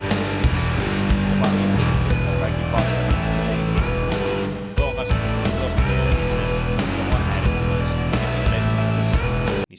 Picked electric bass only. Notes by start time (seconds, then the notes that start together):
Already playing: G1
0.44 E1
0.77 G1
1.75 E1
2.11 E1
2.76 B1
3.11 A1
3.78 E1
4.11 G1
5.11 A1
5.44 E1
5.78 C2
6.12 E1
6.78 F#1
7.12 E1
7.46 E1
8.13 B1
8.46 A1
9.14 E1
9.46 G1